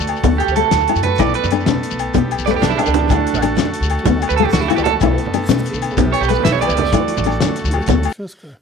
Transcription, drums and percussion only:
0.00 shekere
0.07 closed hi-hat, low agogo
0.16 shekere
0.24 kick, closed hi-hat, high conga, low conga, shekere
0.40 closed hi-hat, low agogo
0.48 shekere
0.56 closed hi-hat
0.71 snare, closed hi-hat, high conga, low conga, shekere
0.80 shekere
0.87 closed hi-hat, low conga, low agogo
0.96 shekere
1.03 closed hi-hat, low conga
1.18 kick, closed hi-hat, high conga, low conga, low agogo, shekere
1.28 low conga, shekere
1.34 closed hi-hat, low conga
1.44 low conga, shekere
1.51 closed hi-hat, low conga, low agogo, shekere
1.60 shekere
1.66 snare, closed hi-hat, high conga, low conga, shekere
1.76 low conga
1.83 closed hi-hat, shekere
1.91 low conga, shekere
1.99 closed hi-hat, low agogo, shekere
2.14 kick, closed hi-hat, high conga, low conga, shekere
2.31 closed hi-hat, low agogo
2.38 shekere
2.47 closed hi-hat
2.54 low conga
2.62 snare, closed hi-hat, high conga, low conga, shekere
2.70 shekere
2.79 closed hi-hat, low agogo
2.86 low conga, shekere
2.94 closed hi-hat, low conga
3.09 kick, closed hi-hat, high conga, low agogo, shekere
3.27 closed hi-hat
3.34 low conga, shekere
3.42 closed hi-hat, low agogo
3.50 low conga
3.57 snare, closed hi-hat, high conga, shekere
3.65 low conga
3.74 closed hi-hat, shekere
3.81 low conga, shekere
3.90 closed hi-hat, low agogo
3.98 shekere
4.06 kick, closed hi-hat, high conga, low conga, shekere
4.22 closed hi-hat, low agogo
4.30 shekere
4.37 closed hi-hat
4.46 low conga
4.53 snare, closed hi-hat, high conga, low conga, shekere
4.62 shekere
4.70 closed hi-hat, low conga, low agogo
4.78 shekere
4.85 closed hi-hat, low conga
5.01 kick, closed hi-hat, high conga, low agogo, shekere
5.18 closed hi-hat
5.26 low conga
5.33 closed hi-hat, low agogo, shekere
5.42 low conga
5.49 snare, closed hi-hat, high conga, shekere
5.59 low conga
5.66 closed hi-hat, shekere
5.74 low conga, shekere
5.82 closed hi-hat, low agogo
5.91 shekere
5.97 kick, closed hi-hat, high conga, low conga, shekere
6.14 closed hi-hat, low agogo
6.23 shekere
6.29 closed hi-hat
6.39 low conga
6.45 snare, closed hi-hat, high conga, low conga, shekere
6.54 shekere
6.62 closed hi-hat, low conga, low agogo
6.69 shekere
6.77 closed hi-hat, low conga
6.93 kick, closed hi-hat, high conga, low agogo, shekere
7.08 closed hi-hat
7.17 low conga, shekere
7.24 closed hi-hat, low agogo, shekere
7.33 low conga
7.40 snare, closed hi-hat, high conga, shekere
7.49 low conga
7.56 closed hi-hat, shekere
7.65 low conga, shekere
7.71 closed hi-hat, low agogo
7.82 shekere
7.86 kick, closed hi-hat, high conga, low conga, shekere
8.03 closed hi-hat, low agogo

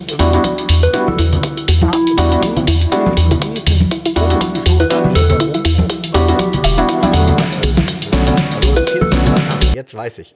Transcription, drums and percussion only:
0.09 closed hi-hat
0.19 open hi-hat
0.33 closed hi-hat
0.44 kick, closed hi-hat, high conga
0.58 closed hi-hat
0.69 open hi-hat
0.83 closed hi-hat
0.94 kick, closed hi-hat
1.08 high conga, low conga
1.19 open hi-hat
1.33 closed hi-hat, low conga
1.43 kick, closed hi-hat
1.57 closed hi-hat
1.68 open hi-hat
1.81 high conga
1.93 kick, closed hi-hat
2.07 closed hi-hat
2.18 open hi-hat
2.32 closed hi-hat
2.42 kick, closed hi-hat, high conga
2.56 closed hi-hat, low conga
2.67 open hi-hat
2.81 closed hi-hat
2.92 kick, closed hi-hat
3.06 high conga
3.17 open hi-hat
3.31 closed hi-hat, low conga
3.42 kick, closed hi-hat
3.56 closed hi-hat
3.67 open hi-hat, low conga
3.80 high conga
3.91 kick, closed hi-hat
4.06 closed hi-hat
4.16 open hi-hat
4.30 closed hi-hat
4.41 kick, closed hi-hat, high conga
4.55 closed hi-hat
4.66 open hi-hat
4.80 closed hi-hat
4.91 kick, closed hi-hat
5.04 high conga, low conga
5.15 open hi-hat
5.30 closed hi-hat, low conga
5.40 kick, closed hi-hat
5.54 closed hi-hat
5.65 open hi-hat
5.78 high conga
5.90 kick, closed hi-hat
6.04 closed hi-hat
6.14 open hi-hat
6.28 closed hi-hat
6.39 kick, closed hi-hat, high conga
6.53 closed hi-hat, low conga
6.64 open hi-hat
6.78 closed hi-hat
6.89 kick, closed hi-hat
7.03 closed hi-hat, high conga
7.13 open hi-hat
7.28 closed hi-hat, low conga
7.38 kick, snare, closed hi-hat, shaker
7.52 closed hi-hat
7.63 open hi-hat, low conga, shaker
7.77 snare, high conga, shaker
7.88 kick, closed hi-hat, shaker
8.02 closed hi-hat
8.13 snare, open hi-hat, shaker
8.27 closed hi-hat, shaker
8.37 kick, snare, closed hi-hat, high conga, shaker
8.52 closed hi-hat
8.62 open hi-hat, shaker
8.76 closed hi-hat, shaker
8.87 kick, closed hi-hat, shaker
9.01 high conga, low conga
9.12 snare, open hi-hat, shaker
9.26 closed hi-hat, low conga, shaker
9.37 kick, snare, closed hi-hat, shaker
9.51 closed hi-hat
9.61 open hi-hat, shaker

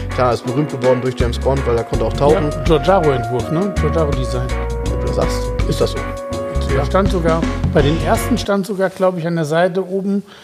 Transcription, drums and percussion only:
0.11 closed hi-hat
0.32 closed hi-hat
0.48 closed hi-hat
0.69 closed hi-hat
0.84 cross-stick, closed hi-hat
1.05 closed hi-hat
1.20 kick, cross-stick, closed hi-hat
1.41 closed hi-hat
1.57 closed hi-hat
1.78 closed hi-hat
1.93 closed hi-hat, low conga
2.14 closed hi-hat, high conga
2.29 closed hi-hat, low conga
2.51 closed hi-hat
2.66 kick, cross-stick, closed hi-hat, high conga
2.88 closed hi-hat
3.04 closed hi-hat
3.23 closed hi-hat
3.39 closed hi-hat, low conga
3.62 closed hi-hat
3.76 closed hi-hat, low conga
3.98 closed hi-hat
4.12 kick, cross-stick, closed hi-hat
4.34 closed hi-hat
4.49 closed hi-hat
4.70 closed hi-hat, high conga
4.86 closed hi-hat, low conga
5.07 closed hi-hat, high conga
5.21 closed hi-hat, low conga
5.44 closed hi-hat
5.59 kick, cross-stick, closed hi-hat, high conga
5.81 closed hi-hat
5.97 closed hi-hat
6.17 closed hi-hat
6.32 closed hi-hat, low conga
6.55 closed hi-hat
6.69 closed hi-hat, low conga
6.91 closed hi-hat
7.06 kick, snare
7.28 snare
7.42 snare
7.64 floor tom, high conga
7.79 crash, low conga
8.00 closed hi-hat, high conga
8.15 closed hi-hat, low conga
8.37 closed hi-hat

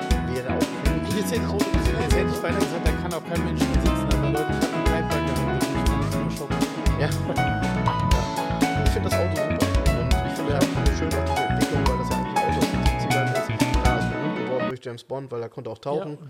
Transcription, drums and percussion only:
0.01 snare
0.11 kick, closed hi-hat
0.36 closed hi-hat
0.61 snare, closed hi-hat
0.85 kick, closed hi-hat
1.11 closed hi-hat
1.35 closed hi-hat
1.60 snare, closed hi-hat
1.74 kick
1.85 kick, closed hi-hat
2.00 snare
2.10 kick, closed hi-hat
2.36 closed hi-hat
2.51 snare
2.61 snare, closed hi-hat
2.86 kick, closed hi-hat
3.11 closed hi-hat
3.35 closed hi-hat
3.60 snare, closed hi-hat
3.74 kick
3.86 kick, closed hi-hat
4.11 kick, closed hi-hat
4.37 closed hi-hat
4.51 snare
4.61 snare, closed hi-hat
4.86 kick, closed hi-hat
5.11 closed hi-hat
5.26 snare
5.36 closed hi-hat
5.61 snare, closed hi-hat
5.86 kick, closed hi-hat
6.01 snare
6.12 closed hi-hat
6.36 closed hi-hat
6.51 snare
6.61 snare, closed hi-hat
6.86 kick, closed hi-hat
7.12 closed hi-hat
7.36 closed hi-hat
7.62 snare
7.75 high tom
7.86 mid tom
8.00 floor tom
8.11 kick, crash
8.36 closed hi-hat
8.61 snare, closed hi-hat
8.86 kick, closed hi-hat
9.11 closed hi-hat
9.36 closed hi-hat
9.60 snare, closed hi-hat
9.75 kick
9.86 kick, closed hi-hat
10.11 kick, closed hi-hat
10.36 closed hi-hat
10.61 snare, closed hi-hat
10.86 kick, closed hi-hat
11.11 closed hi-hat
11.26 snare
11.36 closed hi-hat
11.61 snare, closed hi-hat
11.86 kick, closed hi-hat
12.11 closed hi-hat
12.36 closed hi-hat
12.51 snare
12.61 snare, closed hi-hat
12.86 kick, closed hi-hat
13.11 closed hi-hat
13.26 snare
13.35 closed hi-hat
13.60 snare, closed hi-hat
13.74 kick
13.85 kick, closed hi-hat
14.00 snare

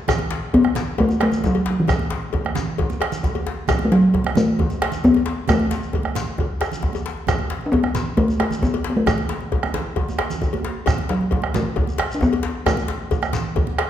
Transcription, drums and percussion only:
0.08 bombo rim, bombo low, cowbell, djembe slap, djembe tone, low conga, djembe bass, shekere
0.19 high conga
0.31 bombo rim, djembe slap
0.53 bombo low, cowbell, djembe tone, djembe bass
0.64 bombo rim, high conga
0.75 djembe slap, high conga, low conga, shekere
0.98 bombo low, cowbell, djembe tone, djembe bass
1.09 high conga, shekere
1.20 bombo rim, cowbell, djembe slap
1.32 low conga, shekere
1.44 bombo low, djembe tone, djembe bass, shekere
1.54 cowbell, high conga
1.66 djembe slap
1.88 bombo rim, bombo low, cowbell, djembe slap, djembe tone, low conga, djembe bass, shekere
1.99 high conga
2.10 bombo rim, djembe slap
2.23 high conga
2.33 bombo low, cowbell, djembe tone, djembe bass
2.45 bombo rim, high conga
2.55 djembe slap, high conga, low conga, shekere
2.78 bombo low, cowbell, djembe tone, djembe bass
2.90 high conga, shekere
3.01 bombo rim, cowbell, djembe slap
3.12 low conga, shekere
3.23 bombo low, djembe tone, djembe bass, shekere
3.35 cowbell, high conga
3.47 djembe slap
3.68 bombo rim, bombo low, cowbell, djembe slap, djembe tone, low conga, djembe bass, shekere
3.79 high conga
3.92 bombo rim, djembe slap
4.02 high conga
4.14 bombo low, cowbell, djembe tone, djembe bass
4.24 bombo rim, high conga
4.35 high conga, low conga, shekere
4.59 bombo low, cowbell, djembe tone, djembe bass
4.70 high conga, shekere
4.82 bombo rim, cowbell, djembe slap
4.92 low conga, shekere
5.04 bombo low, djembe tone, djembe bass, shekere
5.14 cowbell, high conga
5.26 djembe slap
5.48 bombo rim, bombo low, cowbell, high conga, djembe tone, low conga, djembe bass, shekere
5.59 high conga
5.71 djembe slap, shekere
5.82 high conga, shekere
5.93 bombo low, cowbell, djembe slap, high conga, djembe tone, djembe bass
6.03 bombo rim, high conga
6.15 bombo rim, djembe slap, low conga, shekere
6.27 high conga
6.38 bombo rim, bombo low, cowbell, high conga, djembe tone, djembe bass
6.61 bombo rim, cowbell, djembe slap, high conga, shekere
6.72 low conga, shekere
6.83 bombo low, djembe tone, high conga, djembe bass
6.93 cowbell, high conga, shekere
7.06 djembe slap, shekere
7.17 djembe slap
7.27 bombo rim, bombo low, cowbell, djembe slap, djembe tone, low conga, djembe bass, shekere
7.39 high conga
7.50 bombo rim, djembe slap
7.61 high conga
7.73 bombo low, cowbell, djembe tone, djembe bass
7.83 bombo rim, high conga
7.95 djembe slap, high conga, low conga, shekere
8.17 bombo low, cowbell, djembe tone, djembe bass
8.28 high conga, shekere
8.40 bombo rim, cowbell, djembe slap
8.51 low conga, shekere
8.62 bombo low, djembe tone, djembe bass, shekere
8.74 cowbell, high conga
8.84 djembe slap
9.06 bombo rim, bombo low, cowbell, djembe slap, djembe tone, djembe bass, low conga, shekere
9.18 high conga
9.29 bombo rim, djembe slap
9.40 high conga
9.52 bombo low, cowbell, djembe tone, djembe bass
9.63 bombo rim, high conga
9.74 djembe slap, high conga, low conga
9.96 bombo low, cowbell, djembe tone, djembe bass
10.09 high conga, shekere
10.18 bombo rim, cowbell, djembe slap
10.30 low conga, shekere
10.42 bombo low, djembe tone, djembe bass, shekere
10.53 cowbell, high conga
10.64 djembe slap
10.86 bombo rim, bombo low, cowbell, djembe slap, djembe tone, djembe bass, low conga, shekere
10.98 high conga
11.09 bombo rim, djembe slap
11.21 high conga
11.31 bombo low, cowbell, djembe tone, djembe bass
11.42 bombo rim, high conga
11.54 djembe slap, high conga, low conga, shekere
11.76 bombo low, cowbell, djembe tone, djembe bass
11.87 high conga, shekere
11.98 bombo rim, cowbell, djembe slap
12.12 shekere
12.21 bombo low, djembe tone, djembe bass, shekere
12.33 cowbell, high conga
12.43 djembe slap
12.66 bombo rim, bombo low, cowbell, djembe tone, djembe bass, low conga, shekere
12.77 bombo rim, high conga, shekere
12.88 djembe slap
13.11 bombo low, cowbell, djembe slap, high conga, djembe tone, djembe bass, shekere
13.22 bombo rim, high conga, shekere
13.33 djembe slap, low conga, shekere
13.44 high conga
13.56 bombo low, cowbell, djembe tone, djembe bass
13.67 djembe slap, high conga
13.78 bombo rim, cowbell, djembe slap

